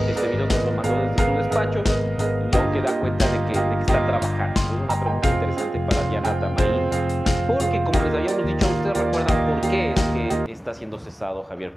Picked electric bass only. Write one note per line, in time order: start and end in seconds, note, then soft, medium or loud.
0.00 0.10 G#1 medium
0.34 0.47 G#1 medium
0.50 0.78 G#1 medium
0.84 1.12 G#1 medium
1.18 1.46 G#1 medium
1.51 1.79 G#1 medium
1.86 2.13 G#1 medium
2.18 2.46 G#1 medium
2.53 2.81 G1 medium
3.03 3.17 G1 medium
3.21 3.48 G1 medium
3.54 3.82 G1 medium
3.88 4.16 G1 medium
4.22 4.50 G1 medium
4.56 4.84 G1 medium
4.89 5.17 G1 medium
5.23 5.51 F1 medium
5.75 5.88 F1 medium
6.25 6.52 F1 medium
6.58 6.86 F1 medium
6.92 7.20 F1 medium
7.26 7.54 F1 medium
7.60 7.88 F1 medium
7.94 8.21 D#2 medium
8.44 8.58 D#2 medium
8.61 8.89 D#2 medium
8.96 9.23 D#2 medium
9.29 9.56 D#2 medium
9.62 9.90 D#2 medium
9.97 10.24 D#2 medium
10.31 10.46 D#2 medium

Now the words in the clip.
Este video nos lo mandó desde su despacho, lo que da cuenta de que, de que está trabajando. Pero es una pregunta interesante para Diana Tamaín, porque como les habíamos dicho, ustedes recuerdan por qué es que está siendo cesado Javier